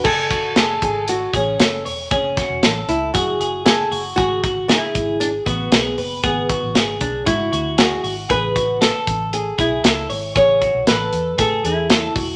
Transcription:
<<
  \new Staff \with { instrumentName = "Clean electric guitar" } { \time 4/4 \key fis \minor \tempo 4 = 116 gis'8 fis'8 a'4. gis'8 a'8 cis''8 | gis'8 fis'8 a'4 gis'8 gis'8 a'8 fis'8 | gis'8 fis'8 gis'4. fis'8 gis'8 b'8 | gis'8 fis'8 gis'4 fis'8 fis'8 gis'8 fis'8 |
gis'8 fis'8 a'4. gis'8 a'8 cis''8 | gis'8 fis'8 a'4 gis'8 gis'8 a'8 fis'8 | }
  \new Staff \with { instrumentName = "Nylon-string guitar" } { \time 4/4 \key fis \minor a'4 gis'8 gis'8 fis'8 cis'4 r8 | cis'4. e'8 fis'4 gis'8. r16 | fis'4 e'4 d'8 b4 r8 | b4. d'8 e'4 fis'8. r16 |
b'4 a'4 gis'8 e'4 r8 | cis''4 b'4 a'8 e'4 r8 | }
  \new Staff \with { instrumentName = "Fingered electric bass" } { \clef bass \time 4/4 \key fis \minor fis,,4 fis,,8 gis,,4 a,,8 fis,,8 e,,8 | fis,,8. e,,16 a,,8 cis,8 fis,8 fis,,4 fis,,8 | gis,,4~ gis,,16 r16 gis,,4 a,,8 b,,8 fis,,8 | gis,,8. a,,16 gis,,8 b,,8 gis,8 d,4 gis,,8 |
a,,4~ a,,16 r16 a,,4 b,,8 cis,8 gis,,8 | a,,8. b,,16 a,,8 e,8 a,8 e,4 e,,8 | }
  \new DrumStaff \with { instrumentName = "Drums" } \drummode { \time 4/4 <cymc bd>8 <hh bd>8 <hh sn>8 <hh bd>8 hh8 <hh bd>8 <hh sn>8 hho8 | <hh bd>8 <hh bd sn>8 <hh sn>8 hh8 <hh bd>8 hh8 <hh sn>8 hho8 | <hh bd>8 <hh bd>8 <hh sn>8 <hh bd>8 hh8 <hh bd>8 <hh sn>8 hho8 | <hh bd>8 <hh bd>8 <hh sn>8 <hh bd>8 <hh bd>8 hh8 <hh sn>8 hho8 |
<hh bd>8 <hh bd>8 <hh sn>8 <hh bd>8 hh8 <hh bd>8 <hh sn>8 hho8 | <hh bd>8 <hh bd>8 <hh sn>8 hh8 <hh bd>8 hh8 <hh sn>8 <hho bd>8 | }
>>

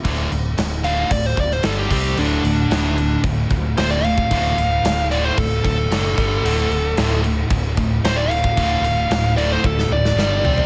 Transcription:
<<
  \new Staff \with { instrumentName = "Lead electric guitar" } { \time 4/4 \key d \mixolydian \tempo 4 = 112 r4. f''8 d''16 c''16 d''16 c''16 a'16 g'16 g'8 | d'2 r4 c''16 d''16 f''8~ | f''4. d''16 c''16 a'8 a'4.~ | a'4. r4. c''16 d''16 f''8~ |
f''4. d''16 c''16 a'8 d''4. | }
  \new Staff \with { instrumentName = "Distorted electric guitar" } { \clef bass \time 4/4 \key d \mixolydian r1 | <d, a, d a fis'>2.~ <d, a, d a fis'>8 <d, a, d a fis'>8 | <d, a, d a fis'>2.~ <d, a, d a fis'>8 r8 | <d, a, d a fis'>2.~ <d, a, d a fis'>8 <d, a, d a fis'>8 |
<d, a, d a fis'>2. r4 | }
  \new Staff \with { instrumentName = "Distorted electric guitar" } { \clef bass \time 4/4 \key d \mixolydian <d, a, d>8 <d, a,>8 <d, a,>8 <d, a, d>8 <d, a,>8 <d, a,>8 <g, d g>8 <c g c'>8 | <d, a, d>8 <d, a,>8 <d, a, d>8 <d, a,>8 <d, a,>8 <d, a,>8 <d, a, d>8 <d, a,>8 | <d, a, d>8 <d, a,>8 <d, a,>8 <d, a, d>8 <d, a,>8 <d, a,>8 <d, a, d>8 <g, d g>8 | <d, a, d>8 <d, a,>8 <d, a, d>8 <d, a,>8 <d, a,>8 <d, a,>8 <d, a, d>8 <d, a,>8 |
<d, a, d>8 <d, a,>8 <d, a,>8 <d, a, d>8 <d, a,>8 <d, a,>8 <g, d g>8 <c g c'>8 | }
  \new Staff \with { instrumentName = "Overdriven electric guitar" } { \clef bass \time 4/4 \key d \mixolydian <d, a, d>8 <d, a,>8 <d, a,>8 <d, a, d>8 <d, a,>8 <d, a,>8 <g, d g>8 <c g c'>8 | <d, a, d>8 <d, a,>8 <d, a, d>8 <d, a,>8 <d, a,>8 <d, a,>8 <d, a, d>8 <d, a,>8 | <d, a, d>8 <d, a,>8 <d, a,>8 <d, a, d>8 <d, a,>8 <d, a,>8 <d, a, d>8 <g, d g>8 | <d, a, d>8 <d, a,>8 <d, a, d>8 <d, a,>8 <d, a,>8 <d, a,>8 <d, a, d>8 <d, a,>8 |
<d, a, d>8 <d, a,>8 <d, a,>8 <d, a, d>8 <d, a,>8 <d, a,>8 <g, d g>8 <c g c'>8 | }
  \new Staff \with { instrumentName = "Fingered electric bass" } { \clef bass \time 4/4 \key d \mixolydian d,,8 d,,8 d,,4 d,,8 d,,8 g,,8 c,8 | d,,8 d,,8 d,,4 d,,8 d,,8 d,,4 | d,,8 d,,8 d,,4 d,,8 d,,8 fis,,8 g,,8 | d,,8 d,,8 d,,4 d,,8 d,,8 d,,4 |
d,,8 d,,8 d,,4 d,,8 d,,8 g,,8 c,8 | }
  \new DrumStaff \with { instrumentName = "Drums" } \drummode { \time 4/4 <cymc bd>8 cymc8 <cymc sn>8 cymc8 <cymc bd>8 <cymc bd>16 sn16 <cymc sn>8 <cymc bd>8 | cymc8 cymc8 <cymc sn>8 cymc8 <cymc bd>8 <cymc bd>8 <cymc sn>8 cymc16 bd16 | <cymc bd>8 cymc8 <cymc sn>8 cymc8 <cymc bd>8 <cymc bd>8 <cymc sn>8 <cymc bd>8 | cymc8 cymc8 <cymc sn>8 cymc8 <cymc bd>8 <cymc bd>8 <cymc sn>8 cymc16 bd16 |
<cymc bd>8 cymc8 <cymc sn>8 cymc8 bd16 sn8 sn16 sn8 tomfh16 tomfh16 | }
>>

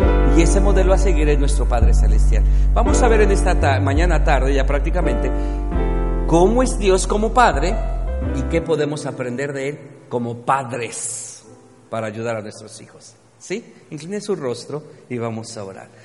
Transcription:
<<
  \new Staff \with { instrumentName = "Grand piano" } { \time 4/4 \key g \mixolydian \tempo 4 = 84 << { r1 | r1 | r2 r8 f''16 e''8 c''8 r16 | r1 |
r4. c'''8 g''8 <b' a''>16 c''16 <d'' g''>8 e''16 c''16 | } \\ { <g d' f' a' b'>1 | <g d' f' a' b'>2. <g d' f' a' d''>4 | <f c' e' g' a'>2.~ <f c' e' g' a'>8 <c c' d' dis' e' b'>8~ | <c c' d' dis' e' b'>2.~ <c c' d' dis' e' b'>8 r8 |
<a, a b c' g'>1 | } >> }
  \new Staff \with { instrumentName = "808-style bass" } { \clef bass \time 4/4 \key g \mixolydian g,,2~ g,,8 g,,4. | g,,4 g,8 g,,2~ g,,8 | f,,2~ f,,8 f,,8. c,16 c,8 | r1 |
r1 | }
>>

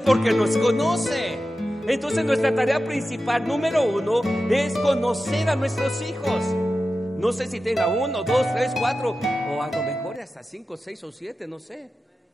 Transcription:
\new Staff \with { instrumentName = "Nylon-string guitar" } { \time 2/4 \key a \major \tempo 4 = 59 << { e'16 a'16 cis''8 b'4 | a'4 r8 b'8 | \key fis \minor cis''8 d''8 cis''8 ces''8 | a'4. e''8 |
fis''8 gis''8 fis''8 e''8 | } \\ { a,16 cis'16 a16 e16 e,16 e'16 gis16 gis'16 | a,16 e'16 cis'16 e16 cis'16 e'16 cis'16 e16 | <fis, a fis'>4 <aes, aes f'>4 | <fis, a cis'>2 |
<b, b d'>4 <cis ais e'>4 | } >> }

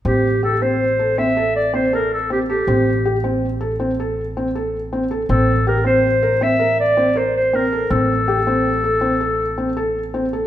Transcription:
<<
  \new Staff \with { instrumentName = "Clarinet" } { \time 7/4 \key a \phrygian \tempo 4 = 160 g'4 a'8 c''4. e''4 d''8 c''8 bes'8 a'8 g'8 g'8~ | g'2~ g'8 r1 r8 | a'4 bes'8 c''4. e''4 d''4 c''8 c''8 bes'4 | a'1. r4 | }
  \new Staff \with { instrumentName = "Felt piano" } { \time 7/4 \key a \phrygian c'4 g'8 c'4 a'8 c'8 a'4 c'8 a'4 c'8 a'8 | c'4 g'8 c'4 a'8 c'8 a'4 c'8 a'4 c'8 a'8 | c'4 g'8 c'4 bes'8 c'8 bes'4 c'8 bes'4 c'8 a'8 | c'4 g'8 c'4 a'8 c'8 a'4 c'8 a'4 c'8 a'8 | }
  \new Staff \with { instrumentName = "Upright bass" } { \clef bass \time 7/4 \key a \phrygian a,,1.~ a,,4 | a,,1.~ a,,4 | a,,1.~ a,,4 | a,,1.~ a,,4 | }
>>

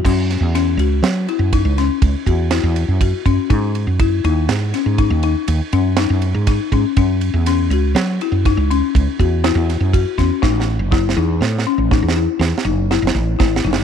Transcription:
<<
  \new Staff \with { instrumentName = "Marimba" } { \time 7/4 \key fis \dorian \tempo 4 = 121 cis'4 cis'8 fis'4 e'8 dis'8 cis'4 fis'8 e'4 fis'8 cis'8 | dis'4 e'8 dis'4 cis'8 dis'8 dis'4 cis'8 dis'4 dis'8 cis'8 | cis'4 cis'8 fis'4 e'8 dis'8 cis'4 fis'8 e'4 fis'8 cis'8 | dis'4 e'8 dis'4 cis'8 dis'8 e'4 dis'8 e'4 e'8 dis'8 | }
  \new Staff \with { instrumentName = "Fretless electric bass" } { \clef bass \time 7/4 \key fis \dorian fis,8. e,8. cis,8 fis8 r16 fis,8 cis,8 r16 cis,16 r16 e,8. e,8 fis,8 r16 fis,16 r16 | gis,8. fis,8. dis,8 gis,8 r16 gis,8 dis,8 r16 dis,16 r16 fis,8. fis,8 gis,8 r16 gis,16 r16 | fis,8. e,8. cis,8 fis8 r16 fis,8 cis,8 r16 cis,16 r16 e,8. e,8 fis,8 r16 e,16 r16 | a,,8. fis,,8. e,8 a,8 r16 a,,8 e,8 r16 e,16 r16 fis,,8. fis,,16 a,,8 gis,,8 fis,,8 | }
  \new DrumStaff \with { instrumentName = "Drums" } \drummode { \time 7/4 <cymc bd>8 <cymr sn>8 <cymr sn>8 cymr8 <cymr sn>8 cymr8 <bd cymr>8 <cymr sn>8 <bd cymr>8 <bd cymr>8 <cymr sn>8 cymr8 <bd cymr>8 <bd cymr>8 | <bd cymr>8 cymr8 <bd cymr>8 cymr8 <cymr sn>8 <cymr sn>8 <bd cymr>8 cymr8 cymr8 cymr8 <cymr sn>8 cymr8 <bd cymr sn>8 <bd cymr>8 | <bd cymr>8 cymr8 <cymr sn>8 cymr8 <cymr sn>8 cymr8 <bd cymr sn>8 cymr8 <bd cymr>8 <bd cymr>8 <cymr sn>8 <cymr sn>8 <bd cymr>8 <bd cymr sn>8 | \tuplet 3/2 { <bd sn>8 sn8 r8 <bd sn>8 sn8 r8 sn8 sn8 r8 <bd sn>8 sn8 r8 sn8 sn8 r8 sn8 sn8 r8 <bd sn>8 sn8 sn8 } | }
>>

